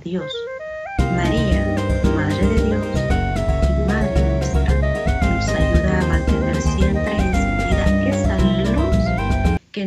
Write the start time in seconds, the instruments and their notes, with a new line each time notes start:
0.20 clarinet C5
0.34 clarinet A#4
0.47 clarinet C5
0.60 clarinet D#5
0.87 clarinet G5
0.98 fingered electric bass C2, nylon-string guitar C3 A#3 D#4 G4, cavaquinho D#4 A#4 C5 D#5, clarinet F5, kick, cross-stick, ride
1.24 nylon-string guitar A#3 D#4 G4, cavaquinho D#4 A#4 C5 D#5, clarinet D#5, cross-stick, ride
1.36 fingered electric bass C2, cavaquinho D#4 A#4 C5 D#5, kick, ride
1.51 nylon-string guitar G2 A#3 D#4 G4, fingered electric bass G2, kick, cross-stick, ride
1.64 nylon-string guitar A#3 D#4 G4
1.77 cavaquinho D#4 A#4 C5 D#5, clarinet C5, cross-stick, ride
1.89 cavaquinho A#4 C5 D#5, kick, ride
2.04 fingered electric bass G2, nylon-string guitar C3 A#3 D#4 G4, cavaquinho D#4 A#4 C5 D#5, clarinet A#4, kick, cross-stick, ride
2.17 cavaquinho A#4 C5 D#5, clarinet C5
2.29 cavaquinho D#4 A#4 C5 D#5, clarinet C5, cross-stick, ride
2.41 fingered electric bass G2, cavaquinho D#4 A#4 C5 D#5, clarinet A#4, kick, ride
2.57 nylon-string guitar G2 A#3 D#4 G4, fingered electric bass G2, kick, cross-stick, ride
2.71 cavaquinho A#4 C5 D#5, clarinet C5
2.82 nylon-string guitar A#3 D#4 G4, cavaquinho D#4 A#4 C5 D#5, ride
2.94 fingered electric bass C2, cavaquinho A#4 C5 D#5, clarinet D#5, kick, cross-stick, ride
3.10 fingered electric bass F#1, nylon-string guitar F#3 A#3 E4 G#4, cavaquinho F#4 A#4 C#5 E5, clarinet F#5, kick, cross-stick, ride
3.35 nylon-string guitar A#3 E4 G#4, cavaquinho F#4 A#4 C#5 E5, clarinet E5, cross-stick, ride
3.47 fingered electric bass F#1, cavaquinho F#4 A#4 C#5 E5, kick, ride
3.62 fingered electric bass C#2, nylon-string guitar C#3, kick, cross-stick, ride
3.76 nylon-string guitar A#3 E4 G#4
3.88 cavaquinho F#4 A#4 C#5 E5, clarinet D#5, cross-stick, ride
4.01 cavaquinho A#4 C#5 E5, clarinet C#5, kick, ride
4.15 fingered electric bass C#2, nylon-string guitar F#3 A#3 E4 G#4, cavaquinho F#4 A#4 C#5 E5, kick, cross-stick, ride
4.29 cavaquinho A#4 C#5 E5
4.41 cavaquinho F#4 A#4 C#5 E5, clarinet C5, cross-stick, ride
4.52 fingered electric bass C#2, cavaquinho F#4 A#4 C#5 E5, clarinet A#4, kick, ride
4.68 fingered electric bass C#2, nylon-string guitar C#3 A#3 E4 G#4, clarinet C5, kick, cross-stick, ride
4.83 cavaquinho A#4 C#5 E5, clarinet D#5
4.94 nylon-string guitar A#3 E4 G#4, cavaquinho F#4 A#4 C#5 E5, ride
5.05 fingered electric bass G1, cavaquinho A#4 C#5 E5, clarinet F#5, kick, cross-stick, ride
5.21 fingered electric bass G#1, nylon-string guitar G#3 C4 G4 A#4, cavaquinho G#4 C5 D#5 G5, clarinet F5, kick, cross-stick, ride
5.47 nylon-string guitar C4 G4 A#4, cavaquinho G#4 C5 D#5 G5, clarinet D#5, cross-stick, ride
5.58 fingered electric bass G#1, cavaquinho G#4 C5 D#5 G5, kick, ride
5.74 fingered electric bass D#2, nylon-string guitar D#3, kick, cross-stick, ride
5.88 nylon-string guitar C4 G4 A#4
6.00 cavaquinho G#4 C5 D#5 G5, clarinet C5, cross-stick, ride
6.13 cavaquinho C5 D#5 G5, kick, ride
6.27 fingered electric bass D#2, nylon-string guitar G#3 C4 G4 A#4, cavaquinho G#4 C5 D#5 G5, clarinet A#4, kick, cross-stick, ride
6.41 clarinet C5, cavaquinho C5 D#5 G5
6.53 nylon-string guitar C4 G4 A#4, cavaquinho G#4 C5 D#5 G5, clarinet C5, cross-stick, ride
6.64 fingered electric bass D#2, cavaquinho G#4 C5 D#5 G5, kick, ride
6.80 fingered electric bass D#2, nylon-string guitar D#3 C4 G4 A#4, clarinet C5, kick, cross-stick, ride
6.94 cavaquinho C5 D#5 G5, clarinet D#5
7.06 nylon-string guitar C4 G4 A#4, cavaquinho G#4 C5 D#5 G5, ride
7.17 fingered electric bass F#1, cavaquinho C5 D#5 G5, clarinet G5, kick, cross-stick, ride
7.33 fingered electric bass G1, nylon-string guitar G3 C#4 F4 A#4, cavaquinho G4 A#4 C#5 F5, clarinet F5, kick, cross-stick, ride
7.59 nylon-string guitar C#4 F4 A#4, cavaquinho G4 A#4 C#5 F5, cross-stick, ride
7.70 fingered electric bass G1, cavaquinho G4 A#4 C#5 F5, clarinet D#5, kick, ride
7.86 fingered electric bass G2, nylon-string guitar G3 C#4 F4 A#4, kick, cross-stick, ride
8.00 nylon-string guitar C#4 F4 A#4
8.11 cavaquinho G4 A#4 C#5 F5, clarinet C#5, cross-stick, ride
8.24 cavaquinho A#4 C#5 F5, clarinet E5, kick, ride
8.38 fingered electric bass C2, nylon-string guitar C3 G3 A#3 E4, cavaquinho E4 A#4 C5 E5, kick, cross-stick, ride
8.52 cavaquinho A#4 C5 E5
8.64 nylon-string guitar G3 A#3 E4, cavaquinho E4 A#4 C5 E5, clarinet D5, cross-stick, ride
8.76 fingered electric bass G2, cavaquinho E4 A#4 C5 E5, clarinet E5, kick, ride
8.92 fingered electric bass A#1, nylon-string guitar G2 G3 A#3 E4, kick, cross-stick, ride
9.06 cavaquinho A#4 C5 E5, clarinet F5
9.17 fingered electric bass G1, nylon-string guitar G3 A#3 E4, cavaquinho E4 A#4 C5 E5, clarinet G5, ride
9.30 cavaquinho A#4 C5 E5, kick, cross-stick, ride
9.44 fingered electric bass F2, nylon-string guitar F3 C4 D#4 G#4, cavaquinho D#4 G#4 C5 F5, kick, cross-stick, ride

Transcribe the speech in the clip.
Dios. María, Madre de Dios y Madre nuestra, nos ayuda a mantener siempre encendida esa luz que